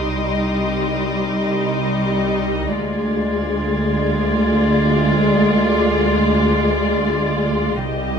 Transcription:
Already playing: cello section C2, double bass section C2, viola section G3, violin section D#4 D#5 C6 D6 D#6
2.73 cello section D2, double bass section D2, viola section G#3, violin section F4 D5 G#6 A6
7.80 double bass section C2, cello section C2, viola section G3, violin section G4 D#5

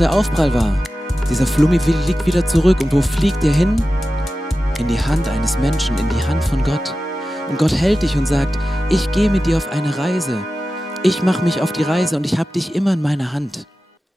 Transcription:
Already playing: 808-style bass G#1, accordion G#3 B3 D#4 B4
0.12 closed hi-hat
0.37 closed hi-hat
0.60 808-style bass G#1, kick, closed hi-hat
0.85 finger snap, closed hi-hat
1.09 808-style bass G#1, kick, closed hi-hat
1.18 closed hi-hat
1.22 cross-stick, closed hi-hat
1.34 closed hi-hat
1.58 closed hi-hat
1.83 closed hi-hat
2.07 closed hi-hat
2.20 cross-stick
2.32 closed hi-hat
2.55 808-style bass G#1, kick, closed hi-hat
2.80 finger snap, closed hi-hat
3.05 808-style bass G#1, kick, closed hi-hat
3.13 closed hi-hat
3.18 cross-stick, closed hi-hat
3.29 closed hi-hat
3.54 closed hi-hat
3.78 808-style bass G#1, accordion F#3 C#4 D#4 A#4, kick, closed hi-hat
4.02 closed hi-hat
4.27 closed hi-hat
4.51 808-style bass G#1, kick, closed hi-hat
4.75 finger snap, closed hi-hat
5.00 808-style bass G#1, kick, closed hi-hat
5.08 closed hi-hat
5.13 cross-stick, closed hi-hat
5.24 closed hi-hat
5.49 closed hi-hat
5.73 closed hi-hat
5.98 closed hi-hat
6.10 808-style bass D#2, cross-stick
6.22 closed hi-hat
6.46 808-style bass G#1, kick, closed hi-hat
7.68 808-style bass G#1, accordion G#3 B3 D#4 B4, snare, floor tom, crash

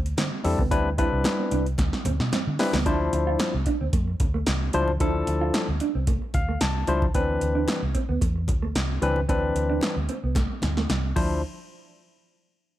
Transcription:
Already playing: fingered electric bass D2
0.06 closed hi-hat
0.17 fingered electric bass D3, clean electric guitar C4, snare, closed hi-hat, high conga
0.44 fingered electric bass E2, tine electric piano G3 C4 D4 E4 A4, muted clean electric guitar stroke, open hi-hat
0.58 fingered electric bass C#2, clean electric guitar B3, kick, high conga
0.71 fingered electric bass D2, tine electric piano G3 C4 D4 E4 B4, clean electric guitar C4, kick, closed hi-hat, muted conga
0.86 muted clean electric guitar stroke
0.98 tine electric piano G3 C4 D4 E4 B4, clean electric guitar E4, kick, closed hi-hat
1.12 fingered electric bass C2
1.24 muted clean electric guitar stroke, snare, closed hi-hat, high conga
1.39 clean electric guitar C4
1.51 fingered electric bass C2, clean electric guitar D4, closed hi-hat
1.66 closed hi-hat
1.78 fingered electric bass D2, kick, snare, closed hi-hat, muted conga, low conga
1.93 snare
2.05 fingered electric bass D2, clean electric guitar C4, closed hi-hat, muted conga, low conga
2.20 fingered electric bass B2, snare
2.32 clean electric guitar C4, snare, closed hi-hat, high conga
2.47 fingered electric bass D3
2.59 tine electric piano G3 C4 D4 E4 B4, muted clean electric guitar stroke, snare, open hi-hat
2.73 fingered electric bass C#2, clean electric guitar B3, snare, high conga
2.86 fingered electric bass D2, tine electric piano F3 D4 E4 C5, clean electric guitar D4, kick, closed hi-hat, muted conga
3.13 fingered electric bass D2, muted clean electric guitar stroke, closed hi-hat, muted conga
3.27 clean electric guitar F4
3.39 snare, closed hi-hat, high conga
3.54 fingered electric bass C2
3.66 clean electric guitar D4, kick, closed hi-hat
3.81 fingered electric bass D2, clean electric guitar C4
3.93 fingered electric bass F2, clean electric guitar A3, kick, closed hi-hat, muted conga
4.08 muted clean electric guitar stroke
4.20 fingered electric bass D2, kick, closed hi-hat, muted conga, low conga
4.34 clean electric guitar A3
4.46 fingered electric bass C2, snare, closed hi-hat, high conga
4.73 fingered electric bass C#2, tine electric piano F3 D4 E4 C5, clean electric guitar G3, closed hi-hat
4.88 high conga
5.00 fingered electric bass D2, tine electric piano F3 D4 E4 A4, clean electric guitar D4, kick, closed hi-hat, muted conga
5.27 fingered electric bass D2, muted clean electric guitar stroke, closed hi-hat
5.41 clean electric guitar F4
5.54 muted clean electric guitar stroke, snare, closed hi-hat, high conga
5.69 fingered electric bass D2
5.80 clean electric guitar D4, closed hi-hat
5.95 fingered electric bass C2, clean electric guitar C4
6.07 clean electric guitar A3, kick, closed hi-hat, muted conga, low conga
6.22 muted clean electric guitar stroke
6.34 fingered electric bass D2, tine electric piano F5, kick, closed hi-hat, muted conga, low conga
6.49 clean electric guitar A3
6.61 fingered electric bass C2, tine electric piano A5, snare, closed hi-hat, high conga
6.87 fingered electric bass C#2, tine electric piano F3 D4 E4 C5, clean electric guitar G3, closed hi-hat
7.02 kick, high conga
7.14 fingered electric bass D2, tine electric piano E3 C4 D4 B4, clean electric guitar C4, kick, closed hi-hat, muted conga
7.41 fingered electric bass D2, muted clean electric guitar stroke, closed hi-hat
7.55 clean electric guitar D4
7.68 snare, closed hi-hat, high conga
7.82 fingered electric bass C2
7.95 clean electric guitar C4, kick, closed hi-hat
8.09 fingered electric bass D2, clean electric guitar B3
8.21 fingered electric bass E2, clean electric guitar A3, kick, closed hi-hat, muted conga
8.36 muted clean electric guitar stroke
8.48 fingered electric bass D2, kick, closed hi-hat, muted conga, low conga
8.62 clean electric guitar A3
8.75 fingered electric bass C2, snare, closed hi-hat, high conga
9.02 fingered electric bass C#2, tine electric piano E3 C4 D4 B4, clean electric guitar G3, closed hi-hat
9.16 high conga
9.29 fingered electric bass D2, tine electric piano E3 C4 D4 B4, clean electric guitar C4, kick, closed hi-hat, muted conga
9.55 fingered electric bass D2, muted clean electric guitar stroke, closed hi-hat, muted conga
9.70 clean electric guitar D4
9.81 snare, closed hi-hat, high conga
9.96 fingered electric bass D2
10.09 clean electric guitar C4, closed hi-hat
10.23 fingered electric bass C2, clean electric guitar B3
10.35 clean electric guitar A3, kick, snare, closed hi-hat, muted conga, low conga
10.50 muted clean electric guitar stroke
10.62 fingered electric bass D2, snare, closed hi-hat, muted conga, low conga
10.77 clean electric guitar A3, snare
10.89 fingered electric bass C2, snare, closed hi-hat, high conga
11.16 fingered electric bass D2, tine electric piano F3 D4 E4 C5, clean electric guitar F3, kick, crash, muted conga

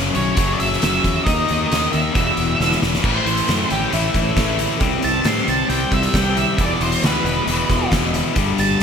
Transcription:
Already playing: clean electric guitar F#2 C#3, distorted electric guitar F#2 C#3 F#3
0.15 fingered electric bass B1, clean electric guitar F#2 C#3 F#3, lead electric guitar C#5, closed hi-hat
0.36 fingered electric bass F#1, distorted electric guitar F#2 C#3, clean electric guitar F#2 C#3, kick, closed hi-hat
0.40 distorted electric guitar F#3
0.53 lead electric guitar D5
0.60 fingered electric bass F#1, clean electric guitar F#2 C#3, lead electric guitar E5, closed hi-hat
0.73 snare
0.82 fingered electric bass F#1, clean electric guitar F#2 C#3 F#3, snare, closed hi-hat
1.04 fingered electric bass E2, clean electric guitar F#2 C#3, kick, closed hi-hat
1.24 fingered electric bass D#2, distorted electric guitar D#3 A#3, lead electric guitar D#5, kick, closed hi-hat
1.28 clean electric guitar D#3 A#3 D#4, distorted electric guitar D#4
1.48 fingered electric bass D#2, clean electric guitar D#3 A#3, closed hi-hat
1.68 lead electric guitar D#5, closed hi-hat
1.72 fingered electric bass D#2, clean electric guitar D#3 A#3 D#4, snare
1.93 fingered electric bass D#2, clean electric guitar D#3 A#3, lead electric guitar E5, closed hi-hat
2.13 fingered electric bass E1, distorted electric guitar E2 B2 E3, clean electric guitar E2 B2 E3, kick, closed hi-hat
2.37 fingered electric bass E1, clean electric guitar E2 B2, closed hi-hat
2.60 fingered electric bass E1, clean electric guitar E2 B2 E3, snare
2.71 snare
2.82 fingered electric bass E1, clean electric guitar E2 B2, snare
2.94 snare
3.02 fingered electric bass A1, distorted electric guitar A2 E3 A3, lead electric guitar C5, kick, crash
3.06 clean electric guitar A2
3.26 fingered electric bass A1, clean electric guitar E3, closed hi-hat
3.37 closed hi-hat
3.48 fingered electric bass F#2, clean electric guitar A3, snare, closed hi-hat
3.70 fingered electric bass A1, clean electric guitar C#4, lead electric guitar G4, closed hi-hat
3.90 fingered electric bass A1, distorted electric guitar A2 E3 A3, clean electric guitar A3, lead electric guitar E4, closed hi-hat
4.14 fingered electric bass A1, clean electric guitar E3, lead electric guitar E4, kick, closed hi-hat
4.37 fingered electric bass A1, clean electric guitar A3, kick, snare, closed hi-hat
4.59 clean electric guitar E4, closed hi-hat
4.79 fingered electric bass C2, distorted electric guitar C3 G3, clean electric guitar C3, kick, closed hi-hat
4.83 distorted electric guitar C4
5.02 fingered electric bass C2, clean electric guitar E3, lead electric guitar A5, closed hi-hat
5.24 fingered electric bass A2, clean electric guitar G3, lead electric guitar C6, snare, closed hi-hat
5.48 fingered electric bass C2, clean electric guitar C4, lead electric guitar A5, closed hi-hat
5.68 fingered electric bass C2, distorted electric guitar C3 G3 C4, clean electric guitar G3, lead electric guitar G5, closed hi-hat
5.92 fingered electric bass C2, clean electric guitar E3, lead electric guitar E5, kick, closed hi-hat
6.03 closed hi-hat
6.14 fingered electric bass C2, clean electric guitar G3, lead electric guitar G5, kick, snare, closed hi-hat
6.36 clean electric guitar E4, lead electric guitar E5, closed hi-hat
6.56 fingered electric bass E1, distorted electric guitar E2 B2 E3, clean electric guitar E2, kick, closed hi-hat
6.61 lead electric guitar D5
6.80 fingered electric bass E1, clean electric guitar E3, lead electric guitar C5, closed hi-hat
6.92 closed hi-hat
7.02 fingered electric bass D2, clean electric guitar G#3, snare, closed hi-hat
7.07 lead electric guitar B4
7.24 fingered electric bass E1, clean electric guitar B3, closed hi-hat
7.46 fingered electric bass E1, distorted electric guitar E2 B2, clean electric guitar G#3, closed hi-hat
7.50 distorted electric guitar E3
7.69 fingered electric bass E1, clean electric guitar E3, kick, closed hi-hat
7.92 fingered electric bass E1, clean electric guitar G#3, kick, snare, closed hi-hat
8.13 clean electric guitar E4, closed hi-hat
8.35 fingered electric bass G1, distorted electric guitar G2 D3 G3, clean electric guitar G2, kick, closed hi-hat
8.58 fingered electric bass G1, clean electric guitar G3, lead electric guitar A5, closed hi-hat

